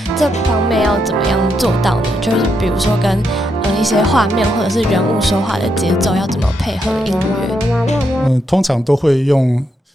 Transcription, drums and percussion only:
0.05 kick soft
0.05 ride medium
0.19 snare soft
0.33 snare soft
0.45 kick soft
0.45 hi-hat pedal medium
0.45 ride medium
0.85 kick soft
0.85 ride medium
1.24 kick soft
1.24 hi-hat pedal medium
1.24 ride medium
1.50 ride soft
1.64 kick soft
1.64 ride medium
2.04 kick soft
2.04 hi-hat pedal medium
2.04 ride medium
2.30 ride soft
2.44 kick soft
2.44 ride medium
2.84 kick soft
2.84 hi-hat pedal medium
2.84 ride medium
3.24 kick soft
3.24 ride medium
3.64 kick soft
3.64 hi-hat pedal medium
3.64 ride medium
3.90 ride soft
4.04 kick soft
4.04 ride medium
4.30 ride soft
4.44 kick soft
4.44 hi-hat pedal medium
4.44 ride medium
4.70 ride soft
4.83 kick soft
4.83 ride medium
5.23 kick soft
5.23 hi-hat pedal medium
5.23 ride medium
5.49 ride soft
5.63 high tom medium
5.76 high tom medium
5.90 high tom medium
6.03 hi-hat pedal medium
6.03 mid tom medium
6.16 mid tom medium
6.29 mid tom medium
6.42 kick medium
6.42 crash medium
6.81 kick soft
6.81 hi-hat pedal medium
6.81 ride medium
7.07 ride soft
7.21 kick soft
7.21 ride medium
7.61 kick soft
7.61 hi-hat pedal soft
7.61 ride medium
7.87 snare medium
8.01 kick soft
8.01 ride medium

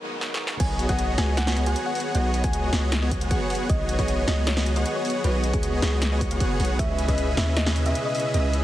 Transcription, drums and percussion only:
0.21 snare medium
0.34 snare medium
0.47 snare medium
0.60 kick loud
0.60 closed hi-hat medium
0.60 crash loud
0.79 closed hi-hat medium
0.89 kick loud
0.89 closed hi-hat medium
0.99 closed hi-hat medium
1.18 snare medium
1.18 closed hi-hat medium
1.37 snare loud
1.37 closed hi-hat medium
1.47 snare medium
1.57 closed hi-hat medium
1.66 closed hi-hat medium
1.76 closed hi-hat medium
1.95 open hi-hat medium
2.00 closed hi-hat medium
2.15 closed hi-hat medium
2.34 closed hi-hat medium
2.44 kick loud
2.44 closed hi-hat medium
2.53 closed hi-hat medium
2.73 snare medium
2.73 closed hi-hat medium
2.92 snare loud
2.92 closed hi-hat medium
3.11 kick medium
3.11 closed hi-hat medium
3.21 closed hi-hat medium
3.31 kick loud
3.31 closed hi-hat medium
3.50 open hi-hat medium
3.55 closed hi-hat medium
3.70 kick loud
3.70 closed hi-hat medium
3.89 closed hi-hat medium
3.99 kick loud
3.99 closed hi-hat medium
4.08 closed hi-hat medium
4.28 snare medium
4.28 closed hi-hat medium
4.47 snare loud
4.47 closed hi-hat medium
4.57 snare medium
4.66 closed hi-hat medium
4.76 closed hi-hat medium
4.86 closed hi-hat medium
5.05 open hi-hat medium
5.10 closed hi-hat medium
5.24 closed hi-hat medium
5.44 closed hi-hat medium
5.54 kick loud
5.54 closed hi-hat medium
5.63 closed hi-hat medium
5.82 snare medium
5.82 closed hi-hat medium
6.02 snare loud
6.02 closed hi-hat medium
6.21 kick medium
6.21 closed hi-hat medium
6.31 closed hi-hat medium
6.40 kick loud
6.40 closed hi-hat medium
6.60 open hi-hat medium
6.65 closed hi-hat medium
6.79 kick loud
6.79 closed hi-hat medium
6.99 closed hi-hat medium
7.08 kick loud
7.08 closed hi-hat medium
7.18 closed hi-hat medium
7.37 snare medium
7.37 closed hi-hat medium
7.57 snare loud
7.57 closed hi-hat medium
7.66 snare medium
7.76 closed hi-hat medium
7.86 closed hi-hat medium
7.95 closed hi-hat medium
8.15 open hi-hat medium
8.20 closed hi-hat medium
8.34 closed hi-hat medium
8.54 closed hi-hat medium

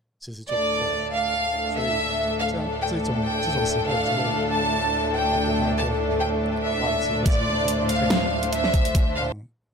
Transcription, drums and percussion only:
7.26 kick loud
7.26 closed hi-hat medium
7.68 closed hi-hat medium
7.89 closed hi-hat medium
8.10 snare loud
8.10 closed hi-hat medium
8.43 closed hi-hat soft
8.53 closed hi-hat medium
8.64 snare soft
8.74 kick loud
8.74 closed hi-hat soft
8.85 closed hi-hat soft
8.95 kick loud
8.95 closed hi-hat medium

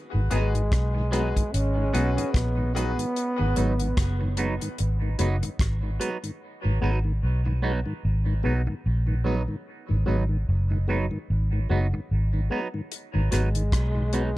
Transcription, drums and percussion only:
0.31 closed hi-hat medium
0.55 closed hi-hat soft
0.72 kick loud
0.72 cross-stick loud
0.72 closed hi-hat medium
1.13 closed hi-hat medium
1.36 kick medium
1.36 closed hi-hat medium
1.54 closed hi-hat medium
1.95 closed hi-hat medium
2.18 closed hi-hat medium
2.34 kick loud
2.34 cross-stick loud
2.34 closed hi-hat medium
2.77 closed hi-hat medium
2.99 closed hi-hat medium
3.16 closed hi-hat medium
3.56 closed hi-hat medium
3.80 closed hi-hat soft
3.97 kick loud
3.97 cross-stick loud
3.97 closed hi-hat medium
4.37 closed hi-hat medium
4.61 closed hi-hat medium
4.78 closed hi-hat medium
5.19 closed hi-hat medium
5.43 closed hi-hat soft
5.59 kick loud
5.59 cross-stick loud
5.59 closed hi-hat medium
6.01 closed hi-hat medium
6.24 closed hi-hat soft
12.92 closed hi-hat medium
13.32 cross-stick medium
13.32 closed hi-hat medium
13.55 closed hi-hat soft
13.72 kick loud
13.72 cross-stick loud
13.72 closed hi-hat loud
14.13 closed hi-hat medium

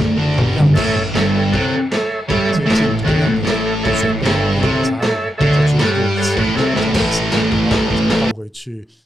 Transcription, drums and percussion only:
0.38 kick loud
0.38 mid tom medium
0.58 floor tom medium
0.77 kick loud
0.77 crash loud
0.77 crash medium
1.15 snare loud
1.15 crash medium
1.53 kick loud
1.53 crash medium
1.91 snare loud
1.91 crash medium
2.30 kick loud
2.30 crash medium
2.70 snare loud
2.70 crash medium
3.07 kick loud
3.07 crash medium
3.47 snare loud
3.47 crash medium
3.85 kick loud
3.85 crash medium
4.25 snare loud
4.25 crash medium
4.63 kick loud
4.63 crash medium
5.02 snare loud
5.02 crash medium
5.41 kick loud
5.41 crash medium
5.79 snare loud
5.79 crash medium
6.18 crash medium
6.37 kick loud
6.57 snare medium
6.76 snare medium
6.94 kick loud
6.94 snare loud
6.94 crash loud
6.94 crash medium
7.32 snare loud
7.32 crash medium
7.52 kick medium
7.71 kick loud
7.71 snare loud
7.71 crash medium
7.90 kick medium
8.10 snare loud
8.10 crash medium

